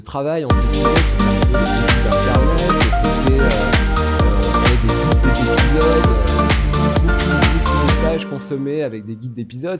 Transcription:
0.50 G1 G3 A#3 D4 G4 A#4 D5 D6, kick, closed hi-hat, shaker
0.62 closed hi-hat, shaker
0.73 open hi-hat, shaker
0.84 G1 G3 A#3 D4 A#4 D5 D6, closed hi-hat, shaker
0.96 kick, clap, closed hi-hat, shaker
1.08 closed hi-hat, shaker
1.19 G1 G3 A#3 D4 A#4 D5 D6, open hi-hat, shaker
1.31 closed hi-hat, shaker
1.42 kick, closed hi-hat, shaker
1.53 G1 G3 A#3 D4 A#4 D5 F5 F6, closed hi-hat, shaker
1.66 G5, open hi-hat, shaker
1.77 closed hi-hat, shaker
1.88 G2 G3 A#3 D4 A#4 G5 G6, kick, clap, closed hi-hat, shaker
2.00 closed hi-hat, shaker
2.12 G1 G3 A#3 D4 A#4 D5 D6, open hi-hat, shaker
2.23 closed hi-hat, shaker
2.34 D#1 D#3 G3 A#3 D#4 A#4 C5 D#5 D#6, kick, closed hi-hat, shaker
2.46 C5, closed hi-hat, shaker
2.58 open hi-hat, shaker
2.69 D#1 G3 A#3 D#4 A#4 D#5 D#6, closed hi-hat, shaker
2.81 kick, clap, closed hi-hat, shaker
2.93 F5, closed hi-hat, shaker
3.04 D#1 G3 A#3 D#4 A#4 D#5 F5 D#6, open hi-hat, shaker
3.16 closed hi-hat, shaker
3.27 kick, closed hi-hat, shaker
3.38 D#1 G3 A#3 D#4 A#4 F5 F6, closed hi-hat, shaker
3.50 clap, open hi-hat, shaker
3.62 closed hi-hat, shaker
3.73 D#1 G3 A#3 D#4 A#4 G6, kick, clap, closed hi-hat, shaker
3.85 closed hi-hat, shaker
3.96 D#2 G3 A#3 D#4 A#4 D#5 D#6, open hi-hat, shaker
4.08 closed hi-hat, shaker
4.19 A#1 F3 A#3 D4 F4 A#4 D5 D6, kick, closed hi-hat, shaker
4.31 closed hi-hat, shaker
4.43 open hi-hat, shaker
4.54 A#1 F3 A#3 D4 A#4 D5 D6, closed hi-hat, shaker
4.66 kick, clap, closed hi-hat, shaker
4.77 closed hi-hat, shaker
4.88 A#1 F3 A#3 D4 A#4 D5 D6, open hi-hat, shaker
5.00 closed hi-hat, shaker
5.12 kick, closed hi-hat, shaker
5.23 A#1 F3 A#3 D4 A#4 F5 F6, closed hi-hat, shaker
5.35 open hi-hat, shaker
5.46 closed hi-hat, shaker
5.57 A#1 F3 A#3 D4 A#4 G5, kick, clap, closed hi-hat, shaker
5.70 closed hi-hat, shaker
5.81 A#1 F3 A#3 D4 A#4 D5 D6, open hi-hat, shaker
5.93 closed hi-hat, shaker
6.04 D2 D3 F3 A3 D4 A4 D5 D6, kick, closed hi-hat, shaker
6.16 closed hi-hat, shaker
6.27 open hi-hat, shaker
6.38 D2 F3 A3 D4 A4 D5 D6, closed hi-hat, shaker
6.50 kick, clap, closed hi-hat, shaker
6.62 closed hi-hat, shaker
6.73 D2 F3 A3 D4 A4 D5 D6, open hi-hat, shaker
6.85 closed hi-hat, shaker
6.96 kick, closed hi-hat, shaker
7.07 D2 F3 A3 D4 A4 F5 F6, closed hi-hat, shaker
7.19 clap, open hi-hat, shaker
7.31 D2 F3 A3 D4 A4 F5 F6, closed hi-hat, shaker
7.42 F3 A3 D4 A4, kick, clap, closed hi-hat, shaker
7.54 closed hi-hat, shaker
7.66 D2 F3 A3 D4 A4 C5 C6, open hi-hat, shaker
7.77 closed hi-hat, shaker
7.87 G1 G3 A#3 D4 G4 A#4 D5 D6, kick, snare, clap

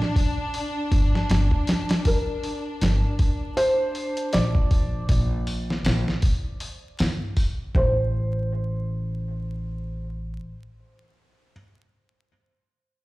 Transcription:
Already playing: D4
0.02 snare
0.16 kick, open hi-hat
0.54 open hi-hat
0.92 G1, kick, open hi-hat
1.15 snare
1.30 G1, snare, open hi-hat
1.51 kick
1.67 snare, open hi-hat
1.89 snare, open hi-hat
2.05 A#4, kick, open hi-hat
2.44 open hi-hat
2.81 G1, snare, open hi-hat
3.19 kick, open hi-hat
3.57 C5, open hi-hat
3.95 open hi-hat
4.17 closed hi-hat
4.33 A#1 D5, snare, open hi-hat
4.55 kick
4.71 kick, open hi-hat
5.09 A#1, kick, open hi-hat
5.47 open hi-hat
5.70 snare
5.85 A#1, snare, open hi-hat
6.08 snare
6.22 kick, open hi-hat
6.60 open hi-hat
6.99 G1, snare, open hi-hat
7.37 kick, open hi-hat
7.75 A1 C5, kick

